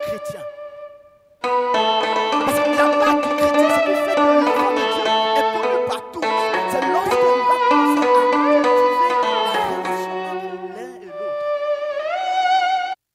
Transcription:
0.00 0.78 D4 medium
0.00 0.80 D5 loud
1.44 1.71 B3 medium
1.44 1.75 B4 medium
1.74 1.99 A3 medium
1.74 2.04 A4 medium
2.01 2.15 A3 medium
2.01 2.04 B3 soft
2.05 2.14 A4 medium
2.12 2.32 A3 medium
2.12 2.21 B4 medium
2.19 2.34 A4 medium
2.32 2.39 D4 medium
2.32 3.21 D5 medium
2.41 2.47 D4 soft
2.49 2.55 D4 medium
2.57 2.64 D4 soft
2.65 2.71 D4 medium
2.73 2.77 D4 soft
2.78 2.85 D4 medium
2.86 2.91 D4 soft
2.93 2.99 D4 medium
3.00 3.05 D4 soft
3.06 3.14 D4 medium
3.23 3.29 D4 medium
3.23 3.56 D5 medium
3.31 3.37 D4 soft
3.38 3.45 D4 medium
3.46 3.53 D4 soft
3.54 3.61 D4 medium
3.54 3.87 E5 medium
3.62 3.68 D4 soft
3.69 3.76 D4 medium
3.86 3.96 D5 medium
3.94 4.01 E5 medium
3.99 4.10 D5 medium
4.08 4.15 E5 medium
4.14 4.43 D4 medium
4.14 4.43 D5 medium
4.41 4.51 B4 medium
4.46 4.54 B3 medium
4.46 4.56 A4 medium
4.55 4.59 D4 soft
4.55 4.70 B4 medium
4.59 4.73 B3 medium
4.71 5.00 A4 medium
4.76 5.03 A3 medium
5.01 5.87 A4 medium
5.05 5.60 A3 medium
5.63 5.91 B3 medium
6.22 6.50 A3 medium
6.22 6.32 A4 medium
6.30 6.40 B4 medium
6.38 6.55 A4 medium
6.53 6.81 F#3 medium
6.53 6.82 F#4 medium
6.82 7.10 F#3 medium
6.82 7.14 F#4 medium
7.11 7.68 B3 medium
7.11 8.02 B4 medium
7.71 7.93 D4 medium
7.97 8.02 D4 soft
8.02 8.31 B3 medium
8.02 8.37 B4 medium
8.32 8.61 D4 medium
8.32 8.66 D5 medium
8.64 9.06 B3 medium
8.64 9.29 B4 medium
9.10 9.24 B3 medium
9.23 9.52 A3 medium
9.27 9.58 A4 medium
9.54 9.83 F#3 medium
9.54 9.86 F#4 medium
9.85 10.74 F#3 soft
9.85 10.75 F#4 medium
11.10 12.00 D5 medium
11.99 12.92 F#5 medium

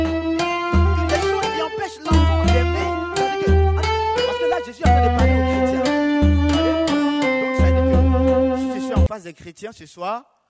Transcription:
0.00 0.22 E4 medium
0.00 0.39 E4 medium
0.00 0.39 E5 medium
0.05 riq soft
0.05 darbuka tek medium
0.24 0.41 E4 medium
0.39 1.09 F4 medium
0.39 0.87 F4 medium
0.39 1.08 F5 medium
0.39 riq soft
0.73 riq medium
0.73 darbuka dum medium
0.85 0.95 G4 medium
0.92 1.04 F4 medium
0.92 darbuka ka soft
1.02 1.13 E4 medium
1.09 1.22 F4 medium
1.09 1.15 G4 medium
1.09 1.22 G5 medium
1.15 1.22 A4 medium
1.20 1.42 G4 medium
1.20 1.43 G4 medium
1.20 1.41 G5 medium
1.41 1.76 A4 medium
1.41 1.74 A4 medium
1.41 1.76 A5 medium
1.41 riq soft
1.41 darbuka tek medium
1.78 darbuka ka soft
2.05 2.11 F4 soft
2.10 2.18 E4 medium
2.10 2.44 E4 medium
2.10 2.42 E5 medium
2.10 riq medium
2.10 darbuka dum loud
2.17 2.26 D4 medium
2.24 2.44 E4 medium
2.24 riq soft
2.43 2.77 F4 medium
2.43 3.14 F5 medium
2.43 riq medium
2.43 darbuka dum medium
2.48 3.16 F4 medium
2.75 2.86 G4 medium
2.79 riq medium
2.79 darbuka tek medium
2.85 2.96 F4 medium
2.94 3.05 E4 medium
3.03 3.14 F4 medium
3.12 3.81 G4 medium
3.12 3.72 G5 medium
3.12 riq soft
3.16 3.83 G4 medium
3.47 riq medium
3.47 darbuka dum loud
3.66 darbuka ka soft
3.76 3.83 B5 medium
3.81 4.17 A4 medium
3.81 4.17 A5 medium
4.15 4.24 B4 medium
4.15 4.49 B4 medium
4.15 4.51 B5 medium
4.15 riq soft
4.15 darbuka tek medium
4.23 4.32 C5 medium
4.30 4.51 B4 medium
4.51 darbuka ka soft
4.85 5.19 B3 medium
4.85 5.17 B3 medium
4.85 5.17 B4 medium
4.85 riq medium
4.85 darbuka dum loud
5.02 riq soft
5.18 5.88 C4 medium
5.18 5.85 C4 medium
5.18 5.87 C5 medium
5.18 riq medium
5.18 darbuka dum medium
5.53 riq medium
5.53 darbuka tek medium
5.85 6.48 D4 medium
5.85 6.38 D4 medium
5.85 6.90 D5 medium
5.85 riq soft
6.22 riq medium
6.22 darbuka dum medium
6.39 6.58 D4 medium
6.49 6.53 D4 medium
6.49 6.87 E4 medium
6.57 6.91 E4 medium
6.87 7.24 D4 loud
6.87 7.26 D4 medium
6.87 7.23 D5 medium
6.87 riq medium
6.87 darbuka tek medium
7.22 9.06 C4 medium
7.22 9.06 C5 medium
7.22 darbuka ka soft
7.59 riq medium
7.59 darbuka dum medium
7.76 darbuka ka soft
7.93 riq medium
7.93 darbuka dum medium
8.27 riq soft
8.27 darbuka tek medium
8.62 riq soft
8.96 riq medium
8.96 darbuka dum medium

